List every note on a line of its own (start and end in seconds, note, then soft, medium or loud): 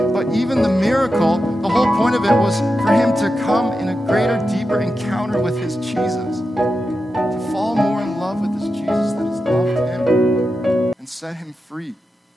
0.00 0.52 E2 soft
0.00 0.27 E3 soft
0.00 0.58 F#3 soft
0.00 0.52 F#4 soft
0.00 0.58 B4 soft
0.00 0.57 D#5 medium
0.00 0.58 E5 medium
0.00 0.58 F#5 medium
0.00 0.57 G#5 soft
0.27 0.55 E3 soft
0.56 2.25 E2 soft
0.56 1.11 G#4 soft
0.56 1.15 C#5 medium
0.85 1.41 E3 soft
1.12 1.70 G#3 soft
1.12 1.96 G#4 medium
1.12 1.72 B4 medium
1.43 2.00 E3 soft
1.69 2.28 G#3 soft
1.69 1.77 B5 medium
1.75 1.83 C#6 medium
1.83 2.26 G#5 medium
1.83 2.30 B5 medium
2.01 2.29 E3 soft
2.28 4.06 A2 medium
2.28 3.14 B4 medium
2.28 2.87 C#5 medium
2.28 2.82 G#5 medium
2.60 3.16 C#4 soft
2.79 2.87 B5 medium
2.87 3.47 E4 soft
2.87 3.47 C#5 medium
2.87 3.75 E5 medium
2.87 3.50 A5 medium
3.18 3.78 C#4 soft
3.48 4.08 E4 soft
3.48 4.05 B4 soft
3.48 4.05 C#5 soft
3.48 4.05 F#5 medium
3.79 4.09 C#4 soft
4.08 4.69 B2 soft
4.08 4.20 G#4 soft
4.08 4.21 B4 soft
4.08 4.16 E5 medium
4.15 4.23 F#5 medium
4.21 4.68 G#4 soft
4.21 4.69 B4 soft
4.21 4.71 E5 medium
4.39 5.00 G#3 soft
4.69 5.31 B2 soft
4.69 5.29 G#4 soft
4.69 5.29 B4 soft
4.69 5.29 D#5 medium
5.01 5.32 G#3 soft
5.32 7.12 B2 soft
5.32 6.23 F#4 soft
5.32 5.96 B4 soft
5.32 5.92 D#5 medium
5.65 6.25 D#4 soft
5.95 6.55 F#3 soft
5.95 6.58 B4 soft
5.95 6.57 D#5 soft
5.95 6.59 F#5 medium
6.26 6.86 D#4 soft
6.56 7.15 F#3 soft
6.56 7.43 B4 medium
6.56 7.16 D#5 soft
6.56 7.12 G#5 medium
6.87 7.45 D#4 soft
7.14 7.74 F#3 soft
7.14 7.72 D#5 soft
7.14 7.71 F#5 soft
7.14 7.76 A5 medium
7.47 7.75 D#4 soft
7.75 9.43 C#3 soft
7.75 8.86 D#5 medium
7.75 8.86 E5 soft
7.75 8.93 G#5 medium
8.04 8.60 E4 soft
8.33 8.88 G#3 soft
8.61 9.16 E4 soft
8.88 9.45 G#3 soft
8.88 9.43 G#4 soft
8.88 9.48 E5 medium
9.18 9.46 E4 soft
9.46 10.93 B2 medium
9.46 10.06 F#4 medium
9.46 9.74 C#5 medium
9.76 10.34 B3 soft
9.76 10.00 D#5 medium
9.99 10.06 C#5 soft
10.06 10.64 F#3 soft
10.06 10.92 D#4 medium
10.06 10.91 F#4 medium
10.06 10.67 B4 medium
10.36 10.93 B3 soft
10.64 10.93 F#3 soft
10.64 10.93 C#5 medium